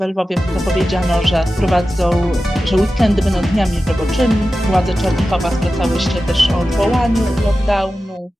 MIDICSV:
0, 0, Header, 1, 6, 480
1, 0, Start_track
1, 0, Tempo, 437956
1, 401, Time_signature, 4, 2, 24, 8
1, 8958, End_track
2, 0, Start_track
2, 0, Title_t, "Supersaw synth"
2, 0, Program_c, 0, 81
2, 402, Note_on_c, 0, 72, 78
2, 402, Note_on_c, 0, 76, 98
2, 488, Note_off_c, 0, 72, 0
2, 488, Note_off_c, 0, 76, 0
2, 522, Note_on_c, 0, 69, 65
2, 608, Note_off_c, 0, 69, 0
2, 643, Note_on_c, 0, 69, 64
2, 729, Note_off_c, 0, 69, 0
2, 762, Note_on_c, 0, 72, 77
2, 762, Note_on_c, 0, 76, 94
2, 849, Note_off_c, 0, 72, 0
2, 849, Note_off_c, 0, 76, 0
2, 882, Note_on_c, 0, 69, 62
2, 968, Note_off_c, 0, 69, 0
2, 1002, Note_on_c, 0, 69, 65
2, 1089, Note_off_c, 0, 69, 0
2, 1120, Note_on_c, 0, 72, 77
2, 1120, Note_on_c, 0, 76, 89
2, 1208, Note_off_c, 0, 72, 0
2, 1208, Note_off_c, 0, 76, 0
2, 1240, Note_on_c, 0, 69, 61
2, 1328, Note_off_c, 0, 69, 0
2, 1360, Note_on_c, 0, 69, 80
2, 1360, Note_on_c, 0, 78, 102
2, 2225, Note_off_c, 0, 69, 0
2, 2225, Note_off_c, 0, 78, 0
2, 2320, Note_on_c, 0, 74, 75
2, 2320, Note_on_c, 0, 78, 97
2, 2407, Note_off_c, 0, 78, 0
2, 2408, Note_off_c, 0, 74, 0
2, 2441, Note_on_c, 0, 71, 66
2, 2528, Note_off_c, 0, 71, 0
2, 2561, Note_on_c, 0, 71, 65
2, 2648, Note_off_c, 0, 71, 0
2, 2681, Note_on_c, 0, 74, 79
2, 2681, Note_on_c, 0, 78, 95
2, 2768, Note_off_c, 0, 74, 0
2, 2768, Note_off_c, 0, 78, 0
2, 2801, Note_on_c, 0, 71, 64
2, 2888, Note_off_c, 0, 71, 0
2, 2921, Note_on_c, 0, 71, 65
2, 3008, Note_off_c, 0, 71, 0
2, 3040, Note_on_c, 0, 78, 90
2, 3041, Note_on_c, 0, 74, 78
2, 3128, Note_off_c, 0, 74, 0
2, 3128, Note_off_c, 0, 78, 0
2, 3161, Note_on_c, 0, 71, 62
2, 3248, Note_off_c, 0, 71, 0
2, 3281, Note_on_c, 0, 76, 81
2, 3282, Note_on_c, 0, 79, 99
2, 4145, Note_off_c, 0, 76, 0
2, 4145, Note_off_c, 0, 79, 0
2, 4240, Note_on_c, 0, 72, 77
2, 4240, Note_on_c, 0, 76, 100
2, 4327, Note_off_c, 0, 72, 0
2, 4327, Note_off_c, 0, 76, 0
2, 4360, Note_on_c, 0, 69, 65
2, 4447, Note_off_c, 0, 69, 0
2, 4480, Note_on_c, 0, 69, 65
2, 4567, Note_off_c, 0, 69, 0
2, 4598, Note_on_c, 0, 72, 78
2, 4598, Note_on_c, 0, 76, 96
2, 4686, Note_off_c, 0, 72, 0
2, 4686, Note_off_c, 0, 76, 0
2, 4719, Note_on_c, 0, 69, 67
2, 4807, Note_off_c, 0, 69, 0
2, 4838, Note_on_c, 0, 69, 64
2, 4926, Note_off_c, 0, 69, 0
2, 4960, Note_on_c, 0, 72, 78
2, 4960, Note_on_c, 0, 76, 88
2, 5047, Note_off_c, 0, 72, 0
2, 5047, Note_off_c, 0, 76, 0
2, 5079, Note_on_c, 0, 69, 63
2, 5167, Note_off_c, 0, 69, 0
2, 5200, Note_on_c, 0, 78, 101
2, 5201, Note_on_c, 0, 69, 82
2, 6065, Note_off_c, 0, 69, 0
2, 6065, Note_off_c, 0, 78, 0
2, 6160, Note_on_c, 0, 72, 79
2, 6161, Note_on_c, 0, 76, 98
2, 6247, Note_off_c, 0, 72, 0
2, 6248, Note_off_c, 0, 76, 0
2, 6281, Note_on_c, 0, 67, 65
2, 6368, Note_off_c, 0, 67, 0
2, 6402, Note_on_c, 0, 67, 65
2, 6488, Note_off_c, 0, 67, 0
2, 6522, Note_on_c, 0, 72, 77
2, 6522, Note_on_c, 0, 76, 97
2, 6608, Note_off_c, 0, 72, 0
2, 6609, Note_off_c, 0, 76, 0
2, 6642, Note_on_c, 0, 67, 63
2, 6728, Note_off_c, 0, 67, 0
2, 6763, Note_on_c, 0, 67, 68
2, 6849, Note_off_c, 0, 67, 0
2, 6883, Note_on_c, 0, 71, 79
2, 6884, Note_on_c, 0, 74, 91
2, 6969, Note_off_c, 0, 71, 0
2, 6969, Note_off_c, 0, 74, 0
2, 7004, Note_on_c, 0, 67, 63
2, 7089, Note_off_c, 0, 67, 0
2, 7123, Note_on_c, 0, 67, 83
2, 7124, Note_on_c, 0, 71, 102
2, 7986, Note_off_c, 0, 67, 0
2, 7987, Note_off_c, 0, 71, 0
2, 8083, Note_on_c, 0, 72, 93
2, 8261, Note_off_c, 0, 72, 0
2, 8958, End_track
3, 0, Start_track
3, 0, Title_t, "Synth arpeggio sound"
3, 0, Program_c, 1, 84
3, 4241, Note_on_c, 1, 57, 105
3, 4325, Note_off_c, 1, 57, 0
3, 4361, Note_on_c, 1, 55, 76
3, 4395, Note_off_c, 1, 55, 0
3, 4481, Note_on_c, 1, 64, 98
3, 4537, Note_off_c, 1, 64, 0
3, 4601, Note_on_c, 1, 60, 103
3, 4657, Note_off_c, 1, 60, 0
3, 4721, Note_on_c, 1, 64, 83
3, 4754, Note_off_c, 1, 64, 0
3, 4841, Note_on_c, 1, 60, 76
3, 4875, Note_off_c, 1, 60, 0
3, 4960, Note_on_c, 1, 57, 100
3, 5044, Note_off_c, 1, 57, 0
3, 5081, Note_on_c, 1, 55, 76
3, 5114, Note_off_c, 1, 55, 0
3, 5200, Note_on_c, 1, 64, 100
3, 5257, Note_off_c, 1, 64, 0
3, 5321, Note_on_c, 1, 60, 99
3, 5377, Note_off_c, 1, 60, 0
3, 5441, Note_on_c, 1, 64, 79
3, 5475, Note_off_c, 1, 64, 0
3, 5560, Note_on_c, 1, 60, 77
3, 5594, Note_off_c, 1, 60, 0
3, 5681, Note_on_c, 1, 57, 102
3, 5765, Note_off_c, 1, 57, 0
3, 5801, Note_on_c, 1, 55, 78
3, 5835, Note_off_c, 1, 55, 0
3, 5921, Note_on_c, 1, 64, 104
3, 5977, Note_off_c, 1, 64, 0
3, 6041, Note_on_c, 1, 60, 101
3, 6097, Note_off_c, 1, 60, 0
3, 6161, Note_on_c, 1, 64, 86
3, 6194, Note_off_c, 1, 64, 0
3, 6281, Note_on_c, 1, 60, 74
3, 6315, Note_off_c, 1, 60, 0
3, 6401, Note_on_c, 1, 59, 101
3, 6485, Note_off_c, 1, 59, 0
3, 6521, Note_on_c, 1, 55, 77
3, 6555, Note_off_c, 1, 55, 0
3, 6641, Note_on_c, 1, 64, 104
3, 6697, Note_off_c, 1, 64, 0
3, 6761, Note_on_c, 1, 60, 105
3, 6817, Note_off_c, 1, 60, 0
3, 6881, Note_on_c, 1, 64, 73
3, 6915, Note_off_c, 1, 64, 0
3, 7001, Note_on_c, 1, 60, 80
3, 7035, Note_off_c, 1, 60, 0
3, 7121, Note_on_c, 1, 59, 103
3, 7205, Note_off_c, 1, 59, 0
3, 7241, Note_on_c, 1, 55, 78
3, 7275, Note_off_c, 1, 55, 0
3, 7361, Note_on_c, 1, 64, 104
3, 7417, Note_off_c, 1, 64, 0
3, 7481, Note_on_c, 1, 60, 101
3, 7537, Note_off_c, 1, 60, 0
3, 7601, Note_on_c, 1, 64, 85
3, 7635, Note_off_c, 1, 64, 0
3, 7722, Note_on_c, 1, 60, 74
3, 7755, Note_off_c, 1, 60, 0
3, 7841, Note_on_c, 1, 59, 102
3, 7925, Note_off_c, 1, 59, 0
3, 7961, Note_on_c, 1, 55, 77
3, 7995, Note_off_c, 1, 55, 0
3, 8081, Note_on_c, 1, 55, 96
3, 8304, Note_off_c, 1, 55, 0
3, 8958, End_track
4, 0, Start_track
4, 0, Title_t, "String section"
4, 0, Program_c, 2, 48
4, 4240, Note_on_c, 2, 55, 83
4, 4241, Note_on_c, 2, 57, 74
4, 4241, Note_on_c, 2, 60, 94
4, 6142, Note_off_c, 2, 57, 0
4, 6142, Note_off_c, 2, 60, 0
4, 6162, Note_on_c, 2, 48, 82
4, 6162, Note_on_c, 2, 59, 74
4, 6162, Note_on_c, 2, 64, 92
4, 8042, Note_off_c, 2, 55, 0
4, 8062, Note_off_c, 2, 48, 0
4, 8062, Note_off_c, 2, 59, 0
4, 8062, Note_off_c, 2, 64, 0
4, 8081, Note_on_c, 2, 57, 69
4, 8081, Note_on_c, 2, 60, 65
4, 8081, Note_on_c, 2, 67, 81
4, 8082, Note_on_c, 2, 45, 73
4, 8305, Note_off_c, 2, 45, 0
4, 8305, Note_off_c, 2, 57, 0
4, 8305, Note_off_c, 2, 60, 0
4, 8305, Note_off_c, 2, 67, 0
4, 8958, End_track
5, 0, Start_track
5, 0, Title_t, "Analog synth bass"
5, 0, Program_c, 3, 38
5, 642, Note_on_c, 3, 33, 96
5, 720, Note_off_c, 3, 33, 0
5, 762, Note_on_c, 3, 33, 79
5, 840, Note_off_c, 3, 33, 0
5, 1122, Note_on_c, 3, 33, 92
5, 1200, Note_off_c, 3, 33, 0
5, 1242, Note_on_c, 3, 33, 82
5, 1320, Note_off_c, 3, 33, 0
5, 1602, Note_on_c, 3, 45, 97
5, 1680, Note_off_c, 3, 45, 0
5, 1722, Note_on_c, 3, 33, 84
5, 1800, Note_off_c, 3, 33, 0
5, 2082, Note_on_c, 3, 33, 93
5, 2160, Note_off_c, 3, 33, 0
5, 2201, Note_on_c, 3, 33, 81
5, 2280, Note_off_c, 3, 33, 0
5, 2562, Note_on_c, 3, 28, 97
5, 2640, Note_off_c, 3, 28, 0
5, 2682, Note_on_c, 3, 28, 82
5, 2760, Note_off_c, 3, 28, 0
5, 3042, Note_on_c, 3, 28, 91
5, 3120, Note_off_c, 3, 28, 0
5, 3162, Note_on_c, 3, 28, 84
5, 3240, Note_off_c, 3, 28, 0
5, 3522, Note_on_c, 3, 40, 97
5, 3600, Note_off_c, 3, 40, 0
5, 3641, Note_on_c, 3, 28, 80
5, 3720, Note_off_c, 3, 28, 0
5, 4002, Note_on_c, 3, 28, 94
5, 4080, Note_off_c, 3, 28, 0
5, 4122, Note_on_c, 3, 28, 84
5, 4200, Note_off_c, 3, 28, 0
5, 4482, Note_on_c, 3, 33, 97
5, 4560, Note_off_c, 3, 33, 0
5, 4602, Note_on_c, 3, 33, 80
5, 4680, Note_off_c, 3, 33, 0
5, 4962, Note_on_c, 3, 33, 91
5, 5040, Note_off_c, 3, 33, 0
5, 5082, Note_on_c, 3, 33, 86
5, 5160, Note_off_c, 3, 33, 0
5, 5442, Note_on_c, 3, 45, 97
5, 5520, Note_off_c, 3, 45, 0
5, 5563, Note_on_c, 3, 33, 84
5, 5640, Note_off_c, 3, 33, 0
5, 5922, Note_on_c, 3, 33, 95
5, 6000, Note_off_c, 3, 33, 0
5, 6042, Note_on_c, 3, 33, 85
5, 6120, Note_off_c, 3, 33, 0
5, 6401, Note_on_c, 3, 36, 99
5, 6480, Note_off_c, 3, 36, 0
5, 6522, Note_on_c, 3, 36, 81
5, 6600, Note_off_c, 3, 36, 0
5, 6881, Note_on_c, 3, 36, 93
5, 6960, Note_off_c, 3, 36, 0
5, 7002, Note_on_c, 3, 36, 84
5, 7080, Note_off_c, 3, 36, 0
5, 7362, Note_on_c, 3, 31, 97
5, 7440, Note_off_c, 3, 31, 0
5, 7482, Note_on_c, 3, 36, 83
5, 7560, Note_off_c, 3, 36, 0
5, 7842, Note_on_c, 3, 36, 95
5, 7920, Note_off_c, 3, 36, 0
5, 7962, Note_on_c, 3, 36, 83
5, 8040, Note_off_c, 3, 36, 0
5, 8082, Note_on_c, 3, 33, 94
5, 8305, Note_off_c, 3, 33, 0
5, 8958, End_track
6, 0, Start_track
6, 0, Title_t, "Drums"
6, 401, Note_on_c, 9, 36, 119
6, 402, Note_on_c, 9, 42, 81
6, 402, Note_on_c, 9, 82, 39
6, 511, Note_off_c, 9, 36, 0
6, 511, Note_off_c, 9, 42, 0
6, 511, Note_off_c, 9, 82, 0
6, 522, Note_on_c, 9, 46, 61
6, 522, Note_on_c, 9, 47, 74
6, 631, Note_off_c, 9, 46, 0
6, 631, Note_off_c, 9, 47, 0
6, 641, Note_on_c, 9, 46, 105
6, 641, Note_on_c, 9, 82, 70
6, 751, Note_off_c, 9, 46, 0
6, 751, Note_off_c, 9, 82, 0
6, 762, Note_on_c, 9, 42, 53
6, 762, Note_on_c, 9, 82, 29
6, 872, Note_off_c, 9, 42, 0
6, 872, Note_off_c, 9, 82, 0
6, 882, Note_on_c, 9, 36, 118
6, 882, Note_on_c, 9, 38, 123
6, 882, Note_on_c, 9, 42, 82
6, 882, Note_on_c, 9, 82, 40
6, 991, Note_off_c, 9, 36, 0
6, 991, Note_off_c, 9, 38, 0
6, 991, Note_off_c, 9, 42, 0
6, 991, Note_off_c, 9, 82, 0
6, 1002, Note_on_c, 9, 82, 29
6, 1112, Note_off_c, 9, 82, 0
6, 1122, Note_on_c, 9, 46, 105
6, 1122, Note_on_c, 9, 82, 69
6, 1232, Note_off_c, 9, 46, 0
6, 1232, Note_off_c, 9, 82, 0
6, 1242, Note_on_c, 9, 42, 56
6, 1242, Note_on_c, 9, 82, 31
6, 1352, Note_off_c, 9, 42, 0
6, 1352, Note_off_c, 9, 82, 0
6, 1362, Note_on_c, 9, 36, 121
6, 1362, Note_on_c, 9, 42, 82
6, 1362, Note_on_c, 9, 82, 40
6, 1471, Note_off_c, 9, 36, 0
6, 1471, Note_off_c, 9, 42, 0
6, 1471, Note_off_c, 9, 82, 0
6, 1482, Note_on_c, 9, 42, 38
6, 1482, Note_on_c, 9, 82, 29
6, 1591, Note_off_c, 9, 42, 0
6, 1591, Note_off_c, 9, 82, 0
6, 1602, Note_on_c, 9, 46, 105
6, 1602, Note_on_c, 9, 82, 70
6, 1711, Note_off_c, 9, 46, 0
6, 1711, Note_off_c, 9, 82, 0
6, 1722, Note_on_c, 9, 42, 53
6, 1722, Note_on_c, 9, 47, 59
6, 1722, Note_on_c, 9, 82, 29
6, 1832, Note_off_c, 9, 42, 0
6, 1832, Note_off_c, 9, 47, 0
6, 1832, Note_off_c, 9, 82, 0
6, 1842, Note_on_c, 9, 36, 120
6, 1842, Note_on_c, 9, 38, 125
6, 1842, Note_on_c, 9, 42, 84
6, 1842, Note_on_c, 9, 82, 41
6, 1951, Note_off_c, 9, 36, 0
6, 1952, Note_off_c, 9, 38, 0
6, 1952, Note_off_c, 9, 42, 0
6, 1952, Note_off_c, 9, 82, 0
6, 1962, Note_on_c, 9, 42, 39
6, 1962, Note_on_c, 9, 82, 28
6, 2071, Note_off_c, 9, 42, 0
6, 2071, Note_off_c, 9, 82, 0
6, 2082, Note_on_c, 9, 46, 107
6, 2082, Note_on_c, 9, 82, 70
6, 2191, Note_off_c, 9, 46, 0
6, 2191, Note_off_c, 9, 82, 0
6, 2202, Note_on_c, 9, 42, 55
6, 2202, Note_on_c, 9, 82, 30
6, 2311, Note_off_c, 9, 42, 0
6, 2311, Note_off_c, 9, 82, 0
6, 2321, Note_on_c, 9, 36, 121
6, 2322, Note_on_c, 9, 42, 78
6, 2322, Note_on_c, 9, 82, 40
6, 2431, Note_off_c, 9, 36, 0
6, 2431, Note_off_c, 9, 42, 0
6, 2431, Note_off_c, 9, 82, 0
6, 2442, Note_on_c, 9, 47, 76
6, 2551, Note_off_c, 9, 47, 0
6, 2562, Note_on_c, 9, 46, 112
6, 2562, Note_on_c, 9, 82, 69
6, 2671, Note_off_c, 9, 46, 0
6, 2671, Note_off_c, 9, 82, 0
6, 2682, Note_on_c, 9, 42, 52
6, 2682, Note_on_c, 9, 82, 30
6, 2791, Note_off_c, 9, 42, 0
6, 2791, Note_off_c, 9, 82, 0
6, 2801, Note_on_c, 9, 36, 127
6, 2802, Note_on_c, 9, 38, 126
6, 2802, Note_on_c, 9, 42, 81
6, 2802, Note_on_c, 9, 82, 41
6, 2911, Note_off_c, 9, 36, 0
6, 2912, Note_off_c, 9, 38, 0
6, 2912, Note_off_c, 9, 42, 0
6, 2912, Note_off_c, 9, 82, 0
6, 2922, Note_on_c, 9, 38, 38
6, 2922, Note_on_c, 9, 82, 29
6, 3032, Note_off_c, 9, 38, 0
6, 3032, Note_off_c, 9, 82, 0
6, 3041, Note_on_c, 9, 36, 63
6, 3043, Note_on_c, 9, 46, 109
6, 3043, Note_on_c, 9, 82, 70
6, 3151, Note_off_c, 9, 36, 0
6, 3152, Note_off_c, 9, 46, 0
6, 3152, Note_off_c, 9, 82, 0
6, 3162, Note_on_c, 9, 42, 53
6, 3162, Note_on_c, 9, 82, 30
6, 3272, Note_off_c, 9, 42, 0
6, 3272, Note_off_c, 9, 82, 0
6, 3281, Note_on_c, 9, 36, 125
6, 3283, Note_on_c, 9, 42, 80
6, 3283, Note_on_c, 9, 82, 39
6, 3391, Note_off_c, 9, 36, 0
6, 3392, Note_off_c, 9, 42, 0
6, 3392, Note_off_c, 9, 82, 0
6, 3403, Note_on_c, 9, 42, 38
6, 3403, Note_on_c, 9, 47, 61
6, 3403, Note_on_c, 9, 82, 27
6, 3512, Note_off_c, 9, 42, 0
6, 3512, Note_off_c, 9, 47, 0
6, 3512, Note_off_c, 9, 82, 0
6, 3522, Note_on_c, 9, 46, 109
6, 3522, Note_on_c, 9, 82, 70
6, 3632, Note_off_c, 9, 46, 0
6, 3632, Note_off_c, 9, 82, 0
6, 3642, Note_on_c, 9, 42, 53
6, 3642, Note_on_c, 9, 47, 60
6, 3642, Note_on_c, 9, 82, 30
6, 3752, Note_off_c, 9, 42, 0
6, 3752, Note_off_c, 9, 47, 0
6, 3752, Note_off_c, 9, 82, 0
6, 3761, Note_on_c, 9, 36, 120
6, 3762, Note_on_c, 9, 38, 127
6, 3762, Note_on_c, 9, 42, 80
6, 3762, Note_on_c, 9, 82, 41
6, 3871, Note_off_c, 9, 36, 0
6, 3872, Note_off_c, 9, 38, 0
6, 3872, Note_off_c, 9, 42, 0
6, 3872, Note_off_c, 9, 82, 0
6, 3882, Note_on_c, 9, 42, 37
6, 3882, Note_on_c, 9, 82, 28
6, 3992, Note_off_c, 9, 42, 0
6, 3992, Note_off_c, 9, 82, 0
6, 4002, Note_on_c, 9, 46, 111
6, 4002, Note_on_c, 9, 82, 70
6, 4111, Note_off_c, 9, 46, 0
6, 4111, Note_off_c, 9, 82, 0
6, 4121, Note_on_c, 9, 46, 66
6, 4121, Note_on_c, 9, 82, 31
6, 4231, Note_off_c, 9, 46, 0
6, 4231, Note_off_c, 9, 82, 0
6, 4241, Note_on_c, 9, 36, 125
6, 4241, Note_on_c, 9, 42, 78
6, 4241, Note_on_c, 9, 82, 39
6, 4351, Note_off_c, 9, 36, 0
6, 4351, Note_off_c, 9, 42, 0
6, 4351, Note_off_c, 9, 82, 0
6, 4361, Note_on_c, 9, 46, 64
6, 4361, Note_on_c, 9, 47, 81
6, 4470, Note_off_c, 9, 46, 0
6, 4470, Note_off_c, 9, 47, 0
6, 4481, Note_on_c, 9, 46, 112
6, 4481, Note_on_c, 9, 82, 74
6, 4591, Note_off_c, 9, 46, 0
6, 4591, Note_off_c, 9, 82, 0
6, 4601, Note_on_c, 9, 42, 52
6, 4601, Note_on_c, 9, 82, 32
6, 4711, Note_off_c, 9, 42, 0
6, 4711, Note_off_c, 9, 82, 0
6, 4721, Note_on_c, 9, 36, 125
6, 4721, Note_on_c, 9, 38, 121
6, 4721, Note_on_c, 9, 42, 77
6, 4721, Note_on_c, 9, 82, 41
6, 4831, Note_off_c, 9, 36, 0
6, 4831, Note_off_c, 9, 38, 0
6, 4831, Note_off_c, 9, 42, 0
6, 4831, Note_off_c, 9, 82, 0
6, 4841, Note_on_c, 9, 82, 29
6, 4950, Note_off_c, 9, 82, 0
6, 4961, Note_on_c, 9, 46, 113
6, 4961, Note_on_c, 9, 82, 74
6, 5071, Note_off_c, 9, 46, 0
6, 5071, Note_off_c, 9, 82, 0
6, 5080, Note_on_c, 9, 42, 53
6, 5080, Note_on_c, 9, 82, 31
6, 5190, Note_off_c, 9, 42, 0
6, 5190, Note_off_c, 9, 82, 0
6, 5200, Note_on_c, 9, 42, 77
6, 5200, Note_on_c, 9, 82, 42
6, 5201, Note_on_c, 9, 36, 127
6, 5310, Note_off_c, 9, 42, 0
6, 5310, Note_off_c, 9, 82, 0
6, 5311, Note_off_c, 9, 36, 0
6, 5321, Note_on_c, 9, 42, 36
6, 5321, Note_on_c, 9, 82, 29
6, 5430, Note_off_c, 9, 42, 0
6, 5430, Note_off_c, 9, 82, 0
6, 5440, Note_on_c, 9, 46, 110
6, 5440, Note_on_c, 9, 82, 72
6, 5550, Note_off_c, 9, 46, 0
6, 5550, Note_off_c, 9, 82, 0
6, 5561, Note_on_c, 9, 42, 49
6, 5561, Note_on_c, 9, 47, 64
6, 5561, Note_on_c, 9, 82, 31
6, 5670, Note_off_c, 9, 42, 0
6, 5670, Note_off_c, 9, 47, 0
6, 5670, Note_off_c, 9, 82, 0
6, 5681, Note_on_c, 9, 36, 126
6, 5681, Note_on_c, 9, 38, 124
6, 5681, Note_on_c, 9, 42, 78
6, 5681, Note_on_c, 9, 82, 41
6, 5790, Note_off_c, 9, 38, 0
6, 5790, Note_off_c, 9, 42, 0
6, 5790, Note_off_c, 9, 82, 0
6, 5791, Note_off_c, 9, 36, 0
6, 5801, Note_on_c, 9, 42, 38
6, 5801, Note_on_c, 9, 82, 29
6, 5911, Note_off_c, 9, 42, 0
6, 5911, Note_off_c, 9, 82, 0
6, 5921, Note_on_c, 9, 46, 112
6, 5921, Note_on_c, 9, 82, 75
6, 6030, Note_off_c, 9, 46, 0
6, 6030, Note_off_c, 9, 82, 0
6, 6041, Note_on_c, 9, 42, 52
6, 6041, Note_on_c, 9, 82, 31
6, 6151, Note_off_c, 9, 42, 0
6, 6151, Note_off_c, 9, 82, 0
6, 6161, Note_on_c, 9, 36, 118
6, 6161, Note_on_c, 9, 42, 76
6, 6161, Note_on_c, 9, 82, 44
6, 6271, Note_off_c, 9, 36, 0
6, 6271, Note_off_c, 9, 42, 0
6, 6271, Note_off_c, 9, 82, 0
6, 6281, Note_on_c, 9, 42, 35
6, 6281, Note_on_c, 9, 47, 84
6, 6281, Note_on_c, 9, 82, 31
6, 6391, Note_off_c, 9, 42, 0
6, 6391, Note_off_c, 9, 47, 0
6, 6391, Note_off_c, 9, 82, 0
6, 6401, Note_on_c, 9, 46, 115
6, 6401, Note_on_c, 9, 82, 79
6, 6510, Note_off_c, 9, 46, 0
6, 6510, Note_off_c, 9, 82, 0
6, 6521, Note_on_c, 9, 42, 50
6, 6521, Note_on_c, 9, 82, 32
6, 6631, Note_off_c, 9, 42, 0
6, 6631, Note_off_c, 9, 82, 0
6, 6641, Note_on_c, 9, 36, 127
6, 6641, Note_on_c, 9, 38, 119
6, 6641, Note_on_c, 9, 42, 74
6, 6641, Note_on_c, 9, 82, 43
6, 6751, Note_off_c, 9, 36, 0
6, 6751, Note_off_c, 9, 38, 0
6, 6751, Note_off_c, 9, 42, 0
6, 6751, Note_off_c, 9, 82, 0
6, 6761, Note_on_c, 9, 38, 37
6, 6761, Note_on_c, 9, 42, 36
6, 6761, Note_on_c, 9, 82, 31
6, 6871, Note_off_c, 9, 38, 0
6, 6871, Note_off_c, 9, 42, 0
6, 6871, Note_off_c, 9, 82, 0
6, 6881, Note_on_c, 9, 36, 66
6, 6881, Note_on_c, 9, 46, 111
6, 6881, Note_on_c, 9, 82, 76
6, 6991, Note_off_c, 9, 36, 0
6, 6991, Note_off_c, 9, 46, 0
6, 6991, Note_off_c, 9, 82, 0
6, 7002, Note_on_c, 9, 42, 52
6, 7002, Note_on_c, 9, 82, 32
6, 7111, Note_off_c, 9, 42, 0
6, 7111, Note_off_c, 9, 82, 0
6, 7122, Note_on_c, 9, 36, 127
6, 7122, Note_on_c, 9, 42, 76
6, 7122, Note_on_c, 9, 82, 42
6, 7231, Note_off_c, 9, 36, 0
6, 7231, Note_off_c, 9, 42, 0
6, 7231, Note_off_c, 9, 82, 0
6, 7242, Note_on_c, 9, 42, 35
6, 7242, Note_on_c, 9, 47, 65
6, 7242, Note_on_c, 9, 82, 30
6, 7352, Note_off_c, 9, 42, 0
6, 7352, Note_off_c, 9, 47, 0
6, 7352, Note_off_c, 9, 82, 0
6, 7362, Note_on_c, 9, 46, 107
6, 7362, Note_on_c, 9, 82, 75
6, 7471, Note_off_c, 9, 46, 0
6, 7471, Note_off_c, 9, 82, 0
6, 7481, Note_on_c, 9, 42, 51
6, 7481, Note_on_c, 9, 47, 63
6, 7481, Note_on_c, 9, 82, 31
6, 7591, Note_off_c, 9, 42, 0
6, 7591, Note_off_c, 9, 47, 0
6, 7591, Note_off_c, 9, 82, 0
6, 7602, Note_on_c, 9, 36, 124
6, 7602, Note_on_c, 9, 38, 115
6, 7602, Note_on_c, 9, 42, 79
6, 7602, Note_on_c, 9, 82, 43
6, 7711, Note_off_c, 9, 36, 0
6, 7711, Note_off_c, 9, 38, 0
6, 7711, Note_off_c, 9, 42, 0
6, 7711, Note_off_c, 9, 82, 0
6, 7722, Note_on_c, 9, 42, 35
6, 7722, Note_on_c, 9, 82, 30
6, 7831, Note_off_c, 9, 42, 0
6, 7831, Note_off_c, 9, 82, 0
6, 7842, Note_on_c, 9, 46, 112
6, 7842, Note_on_c, 9, 82, 76
6, 7951, Note_off_c, 9, 46, 0
6, 7951, Note_off_c, 9, 82, 0
6, 7962, Note_on_c, 9, 46, 66
6, 7962, Note_on_c, 9, 82, 33
6, 8071, Note_off_c, 9, 46, 0
6, 8071, Note_off_c, 9, 82, 0
6, 8082, Note_on_c, 9, 36, 104
6, 8082, Note_on_c, 9, 49, 87
6, 8191, Note_off_c, 9, 36, 0
6, 8191, Note_off_c, 9, 49, 0
6, 8958, End_track
0, 0, End_of_file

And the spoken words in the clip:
Lwowie zapowiedziano, że wprowadzą, że weekendy będą dniami roboczymi. Władze Czernichowa zwracały się też o odwołanie lockdownu.